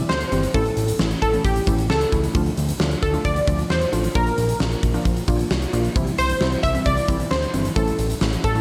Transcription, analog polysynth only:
0, 0, Header, 1, 2, 480
1, 0, Start_track
1, 0, Key_signature, -1, "minor"
1, 0, Tempo, 451128
1, 579, Time_signature, 4, 2, 24, 8
1, 9155, End_track
2, 0, Start_track
2, 0, Title_t, "Analog polysynth"
2, 0, Program_c, 0, 90
2, 96, Note_on_c, 0, 72, 94
2, 544, Note_off_c, 0, 72, 0
2, 578, Note_on_c, 0, 69, 86
2, 1025, Note_off_c, 0, 69, 0
2, 1296, Note_on_c, 0, 69, 104
2, 1521, Note_off_c, 0, 69, 0
2, 1540, Note_on_c, 0, 67, 103
2, 1986, Note_off_c, 0, 67, 0
2, 2018, Note_on_c, 0, 69, 91
2, 2353, Note_off_c, 0, 69, 0
2, 3220, Note_on_c, 0, 69, 93
2, 3443, Note_off_c, 0, 69, 0
2, 3457, Note_on_c, 0, 74, 112
2, 3940, Note_on_c, 0, 72, 102
2, 3953, Note_off_c, 0, 74, 0
2, 4420, Note_on_c, 0, 70, 95
2, 4434, Note_off_c, 0, 72, 0
2, 5337, Note_off_c, 0, 70, 0
2, 6581, Note_on_c, 0, 72, 104
2, 7027, Note_off_c, 0, 72, 0
2, 7055, Note_on_c, 0, 76, 105
2, 7297, Note_on_c, 0, 74, 112
2, 7304, Note_off_c, 0, 76, 0
2, 7776, Note_on_c, 0, 72, 95
2, 7792, Note_off_c, 0, 74, 0
2, 8257, Note_on_c, 0, 69, 88
2, 8272, Note_off_c, 0, 72, 0
2, 8704, Note_off_c, 0, 69, 0
2, 8982, Note_on_c, 0, 69, 102
2, 9155, Note_off_c, 0, 69, 0
2, 9155, End_track
0, 0, End_of_file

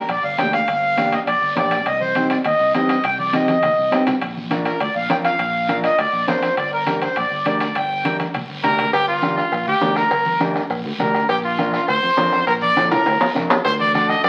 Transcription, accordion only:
0, 0, Header, 1, 2, 480
1, 0, Start_track
1, 0, Key_signature, -2, "minor"
1, 0, Tempo, 294840
1, 1107, Time_signature, 4, 2, 24, 8
1, 23261, End_track
2, 0, Start_track
2, 0, Title_t, "Accordion"
2, 0, Program_c, 0, 21
2, 164, Note_on_c, 0, 74, 90
2, 380, Note_off_c, 0, 74, 0
2, 386, Note_on_c, 0, 77, 83
2, 610, Note_off_c, 0, 77, 0
2, 631, Note_on_c, 0, 79, 97
2, 853, Note_off_c, 0, 79, 0
2, 879, Note_on_c, 0, 77, 96
2, 1837, Note_on_c, 0, 75, 80
2, 1862, Note_off_c, 0, 77, 0
2, 1943, Note_off_c, 0, 75, 0
2, 2071, Note_on_c, 0, 74, 93
2, 2516, Note_off_c, 0, 74, 0
2, 2547, Note_on_c, 0, 74, 84
2, 3031, Note_on_c, 0, 75, 93
2, 3042, Note_off_c, 0, 74, 0
2, 3272, Note_on_c, 0, 72, 91
2, 3276, Note_off_c, 0, 75, 0
2, 3716, Note_off_c, 0, 72, 0
2, 3754, Note_on_c, 0, 74, 70
2, 3860, Note_off_c, 0, 74, 0
2, 4000, Note_on_c, 0, 75, 90
2, 4440, Note_off_c, 0, 75, 0
2, 4468, Note_on_c, 0, 75, 89
2, 4957, Note_on_c, 0, 79, 91
2, 4961, Note_off_c, 0, 75, 0
2, 5175, Note_off_c, 0, 79, 0
2, 5195, Note_on_c, 0, 74, 76
2, 5433, Note_on_c, 0, 75, 85
2, 5438, Note_off_c, 0, 74, 0
2, 6564, Note_off_c, 0, 75, 0
2, 7585, Note_on_c, 0, 70, 78
2, 7808, Note_off_c, 0, 70, 0
2, 7829, Note_on_c, 0, 74, 86
2, 8050, Note_off_c, 0, 74, 0
2, 8072, Note_on_c, 0, 77, 80
2, 8292, Note_off_c, 0, 77, 0
2, 8300, Note_on_c, 0, 79, 92
2, 8409, Note_off_c, 0, 79, 0
2, 8541, Note_on_c, 0, 77, 96
2, 9437, Note_off_c, 0, 77, 0
2, 9504, Note_on_c, 0, 75, 88
2, 9739, Note_on_c, 0, 74, 92
2, 9751, Note_off_c, 0, 75, 0
2, 10188, Note_off_c, 0, 74, 0
2, 10219, Note_on_c, 0, 72, 83
2, 10668, Note_off_c, 0, 72, 0
2, 10702, Note_on_c, 0, 74, 87
2, 10926, Note_off_c, 0, 74, 0
2, 10955, Note_on_c, 0, 70, 83
2, 11396, Note_off_c, 0, 70, 0
2, 11430, Note_on_c, 0, 72, 75
2, 11668, Note_on_c, 0, 74, 89
2, 11674, Note_off_c, 0, 72, 0
2, 12140, Note_off_c, 0, 74, 0
2, 12164, Note_on_c, 0, 74, 81
2, 12635, Note_on_c, 0, 79, 89
2, 12648, Note_off_c, 0, 74, 0
2, 13300, Note_off_c, 0, 79, 0
2, 23261, End_track
0, 0, End_of_file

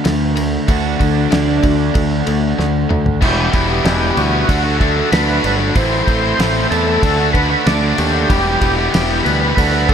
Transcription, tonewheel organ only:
0, 0, Header, 1, 2, 480
1, 0, Start_track
1, 0, Key_signature, 1, "minor"
1, 0, Tempo, 634249
1, 520, Time_signature, 4, 2, 24, 8
1, 7522, End_track
2, 0, Start_track
2, 0, Title_t, "Tonewheel organ"
2, 0, Program_c, 0, 16
2, 2462, Note_on_c, 0, 67, 76
2, 3159, Note_on_c, 0, 66, 94
2, 3194, Note_off_c, 0, 67, 0
2, 3611, Note_off_c, 0, 66, 0
2, 3640, Note_on_c, 0, 69, 82
2, 3864, Note_off_c, 0, 69, 0
2, 3876, Note_on_c, 0, 71, 89
2, 4213, Note_off_c, 0, 71, 0
2, 4360, Note_on_c, 0, 72, 94
2, 5050, Note_off_c, 0, 72, 0
2, 5076, Note_on_c, 0, 69, 117
2, 5528, Note_off_c, 0, 69, 0
2, 5549, Note_on_c, 0, 71, 90
2, 5803, Note_off_c, 0, 71, 0
2, 5803, Note_on_c, 0, 74, 98
2, 6042, Note_on_c, 0, 67, 91
2, 6049, Note_off_c, 0, 74, 0
2, 6508, Note_off_c, 0, 67, 0
2, 6517, Note_on_c, 0, 67, 102
2, 6969, Note_off_c, 0, 67, 0
2, 6998, Note_on_c, 0, 71, 101
2, 7222, Note_off_c, 0, 71, 0
2, 7231, Note_on_c, 0, 71, 91
2, 7479, Note_on_c, 0, 69, 101
2, 7483, Note_off_c, 0, 71, 0
2, 7522, Note_off_c, 0, 69, 0
2, 7522, End_track
0, 0, End_of_file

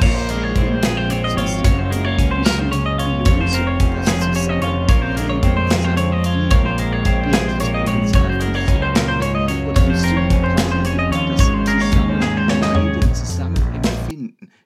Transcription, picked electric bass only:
0, 0, Header, 1, 2, 480
1, 0, Start_track
1, 0, Key_signature, -5, "minor"
1, 0, Tempo, 541516
1, 21, Time_signature, 6, 3, 24, 8
1, 12505, End_track
2, 0, Start_track
2, 0, Title_t, "Picked electric bass"
2, 0, Program_c, 0, 34
2, 11, Note_on_c, 0, 34, 91
2, 472, Note_off_c, 0, 34, 0
2, 492, Note_on_c, 0, 34, 81
2, 1182, Note_off_c, 0, 34, 0
2, 1205, Note_on_c, 0, 32, 83
2, 1441, Note_off_c, 0, 32, 0
2, 1452, Note_on_c, 0, 30, 91
2, 1912, Note_off_c, 0, 30, 0
2, 1931, Note_on_c, 0, 37, 93
2, 2861, Note_off_c, 0, 37, 0
2, 2885, Note_on_c, 0, 29, 95
2, 3348, Note_off_c, 0, 29, 0
2, 3365, Note_on_c, 0, 29, 85
2, 4057, Note_off_c, 0, 29, 0
2, 4084, Note_on_c, 0, 29, 80
2, 4320, Note_off_c, 0, 29, 0
2, 4326, Note_on_c, 0, 34, 99
2, 4788, Note_off_c, 0, 34, 0
2, 4809, Note_on_c, 0, 41, 97
2, 5738, Note_off_c, 0, 41, 0
2, 5768, Note_on_c, 0, 34, 93
2, 6228, Note_off_c, 0, 34, 0
2, 6250, Note_on_c, 0, 34, 85
2, 6939, Note_off_c, 0, 34, 0
2, 6969, Note_on_c, 0, 34, 84
2, 7201, Note_off_c, 0, 34, 0
2, 7212, Note_on_c, 0, 30, 99
2, 7670, Note_off_c, 0, 30, 0
2, 7686, Note_on_c, 0, 37, 96
2, 8616, Note_off_c, 0, 37, 0
2, 8648, Note_on_c, 0, 29, 93
2, 9108, Note_off_c, 0, 29, 0
2, 9132, Note_on_c, 0, 29, 84
2, 9820, Note_off_c, 0, 29, 0
2, 9845, Note_on_c, 0, 39, 88
2, 10079, Note_off_c, 0, 39, 0
2, 10092, Note_on_c, 0, 32, 101
2, 10551, Note_off_c, 0, 32, 0
2, 10566, Note_on_c, 0, 39, 96
2, 11500, Note_off_c, 0, 39, 0
2, 11538, Note_on_c, 0, 34, 84
2, 11768, Note_off_c, 0, 34, 0
2, 11777, Note_on_c, 0, 41, 93
2, 12009, Note_off_c, 0, 41, 0
2, 12016, Note_on_c, 0, 34, 74
2, 12505, Note_off_c, 0, 34, 0
2, 12505, End_track
0, 0, End_of_file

